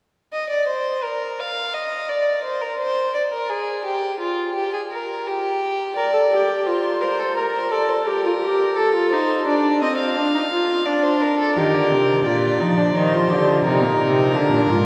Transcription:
0.33 violin D#5
0.50 violin D5
0.68 violin C5
1.04 violin A#4
1.39 violin F5
1.74 violin D#5
2.09 violin D5
2.44 violin C5
2.62 violin A#4
2.80 violin C5
3.14 violin D5
3.32 violin A#4
3.49 violin G#4
3.85 violin G4
4.20 violin F4
4.55 violin G4
4.73 violin G#4
4.91 violin A#4
5.27 violin G4
5.97 viola A#4, violin D5
6.14 viola A4
6.32 viola G4
6.66 viola F4, violin C5
7.01 violin A#4, viola C5
7.20 violin A4
7.37 viola A#4, violin A#4
7.55 violin C5
7.72 viola A4, violin D5
7.89 violin C5
8.06 viola G4, violin A#4
8.25 viola F4
8.42 viola G4
8.76 violin A4, viola A4
8.95 viola F4
9.12 viola D#4, violin C5
9.47 viola D4, violin D5
9.82 viola C4, violin D#5
9.99 violin F5
10.17 viola D4
10.35 viola D#4
10.52 viola F4
10.86 viola D4, violin D5
11.03 violin C5
11.21 violin A#4
11.39 violin A4
11.56 cello D#3, viola G4, violin A#4
11.74 cello D3
11.91 cello C3
12.25 cello A#2, viola F4, violin D5
12.60 cello F3, viola D#4
12.78 viola D4
12.95 cello D#3, viola D#4, violin C5
13.13 viola F4
13.30 cello D3, viola G4
13.48 viola F4
13.65 cello C3, viola D#4, violin A#4
13.82 cello A#2
14.00 cello C3
14.35 cello D3, viola D4
14.52 cello A#2
14.70 cello G#2, viola F4

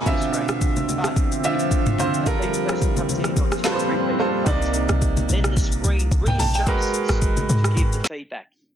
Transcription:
Already playing: grand piano G#5
0.06 grand piano D3 C4 F4 E5, ambient pad D3 F3 C4 E5, kick, swell, low conga, shaker
0.22 shaker
0.33 shaker
0.48 cross-stick, shaker
0.61 kick, shaker
0.76 high conga, shaker
0.89 high conga, shaker
1.04 cross-stick, shaker
1.16 kick, shaker
1.32 shaker
1.44 grand piano D3 C4 F4 E5, shaker
1.59 shaker
1.71 kick, shaker
1.86 mid tom, high conga, shaker
1.98 grand piano D3 C4 F4 C5, high conga, low conga, shaker
2.14 shaker
2.26 ambient pad F3 G3 A#3 G4, grand piano G3 F4 A4 A#4, kick, low conga, shaker
2.42 shaker
2.54 shaker
2.69 cross-stick, shaker
2.82 kick, shaker
2.97 high conga, shaker
3.09 high conga, shaker
3.24 cross-stick, shaker
3.37 kick, shaker
3.52 cross-stick, shaker
3.64 grand piano G3 F4 A4 B4, snare, shaker
3.72 grand piano C5
3.79 shaker
4.19 grand piano G3 F4 A4 C5
4.46 log drum bass C2, grand piano C3 A#3 D#4 D5, kick, low conga, shaker
4.62 shaker
4.74 shaker
4.89 log drum bass C2, cross-stick, shaker
5.02 kick, shaker
5.17 high conga, shaker
5.29 log drum bass A#1, high conga, shaker
5.44 cross-stick, shaker
5.57 kick, shaker
5.72 shaker
5.84 log drum bass C2, shaker
5.99 shaker
6.11 log drum bass C2, kick, shaker
6.26 grand piano G5, mid tom, high conga, shaker
6.39 log drum bass A#1, grand piano A5, open hi-hat, high conga, low conga, shaker
6.54 grand piano G5, shaker
6.67 grand piano G#3 F#4 A#4 B4, kick, low conga, shaker
6.82 shaker
6.94 shaker
7.09 log drum bass G#1, cross-stick, shaker
7.22 kick, shaker
7.37 high conga, shaker
7.49 log drum bass G#2, high conga, shaker
7.64 cross-stick, shaker
7.77 kick, shaker
7.92 shaker
8.04 snare, shaker

